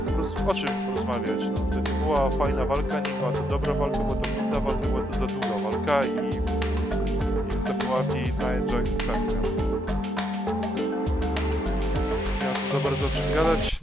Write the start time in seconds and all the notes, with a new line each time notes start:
Already playing: G4 A5
0.07 G1 G3 C4 D#4 A4 C5, kick, cabasa
0.23 djembe bass
0.36 G1 G3, djembe slap, cabasa
0.53 cabasa
0.67 G3, finger snap, djembe slap, cabasa
0.96 A3, djembe bass, cabasa
1.13 cabasa
1.25 G3 C4 D#4, cabasa
1.29 A4
1.42 G3
1.56 D2, kick, cabasa
1.71 G3, djembe tone, cabasa
1.86 finger snap, djembe slap, cabasa
2.01 djembe slap, djembe tone
2.15 G1 F#3, cabasa
2.31 cabasa
2.44 G3 C4 D#4 A4, kick, cabasa
2.61 djembe bass
2.74 G1, djembe slap, cabasa
2.90 G3, djembe slap, djembe tone, cabasa
3.05 finger snap, djembe slap, cabasa
3.20 D3
3.34 djembe bass, cabasa
3.50 kick, cabasa
3.62 G1 G3 C4 D#5, finger snap, cabasa
3.66 A4
3.94 D1 A3, cabasa
4.08 kick, djembe tone, cabasa
4.24 G1, finger snap, cabasa
4.39 A3
4.51 D1, djembe tone, cabasa
4.68 D1 G4, djembe tone, djembe bass, cabasa
4.82 G1 G3 A#3 D4 A4, kick, open hi-hat, cabasa
4.98 djembe bass
5.12 G1 G3, djembe slap, cabasa
5.29 open hi-hat, cabasa
5.42 G3, finger snap, open hi-hat, djembe slap, cabasa, low woodblock
5.58 open hi-hat
5.72 A#3, djembe bass, cabasa
5.88 open hi-hat, cabasa
6.01 G3 A#3 D4 A4, open hi-hat, cabasa
6.17 G3, low woodblock
6.32 D2, kick, cabasa
6.47 G3, open hi-hat, djembe tone, cabasa
6.62 finger snap, open hi-hat, djembe slap, cabasa
6.77 open hi-hat, djembe slap, djembe tone
6.91 G1 F#3, cabasa, low woodblock
7.07 open hi-hat, cabasa
7.20 G3 A#3 D4 A4, kick, open hi-hat, cabasa
7.36 djembe bass
7.50 G1, djembe slap, cabasa
7.65 G3, open hi-hat, djembe slap, djembe tone, cabasa, low woodblock
7.80 finger snap, open hi-hat, djembe slap, cabasa
7.96 D3, open hi-hat
8.09 djembe bass, cabasa
8.26 kick, open hi-hat, cabasa
8.37 G1 G3 A#3 D4 A4, open hi-hat, cabasa, low woodblock
8.69 D1 A#3, cabasa
8.85 kick, open hi-hat, djembe tone, cabasa
9.00 finger snap, open hi-hat, cabasa
9.14 A#3, open hi-hat, low woodblock
9.28 D1, djembe tone, cabasa
9.44 G4, open hi-hat, djembe tone, djembe bass, cabasa
9.58 G1 G3 C4 D#4 G4 A4 C5 A5, kick, open hi-hat, riser, cabasa
9.73 djembe bass
9.87 G1 G3, djembe slap, cabasa, low woodblock
10.04 open hi-hat, cabasa
10.17 G3, finger snap, open hi-hat, djembe slap, cabasa
10.34 open hi-hat
10.47 A3, djembe bass, cabasa
10.63 open hi-hat, cabasa, low woodblock
10.75 G3 C4 D#4 A4, open hi-hat, cabasa
10.92 G3
11.07 D2, kick, cabasa
11.21 G3, open hi-hat, djembe tone, cabasa
11.36 finger snap, open hi-hat, djembe slap, cabasa, low woodblock
11.51 open hi-hat, djembe slap, djembe tone
11.66 G1 F#3, cabasa
11.82 open hi-hat, cabasa
11.95 G3 C4 D#4 A4 G5, kick, open hi-hat, cabasa
12.11 open hi-hat, djembe bass, low woodblock
12.25 G1, djembe slap, cabasa
12.41 G3, open hi-hat, djembe slap, djembe tone, cabasa
12.55 finger snap, open hi-hat, djembe slap, cabasa
12.71 D3, open hi-hat
12.85 djembe bass, cabasa, low woodblock
13.01 kick, open hi-hat, cabasa
13.13 G1 G3 C4 D#5, open hi-hat, cabasa
13.17 A4
13.29 open hi-hat, djembe tone
13.44 D1 A3, cabasa
13.60 kick, open hi-hat, djembe tone, cabasa, low woodblock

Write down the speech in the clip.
po prostu o czym rozmawiać. No to nie była fajna walka, nie była to dobra walka, była to nudna walka, była to za długa walka i, no, i występowała w niej Nia Tamina. Więc nie ma tu za bardzo o czym gadać.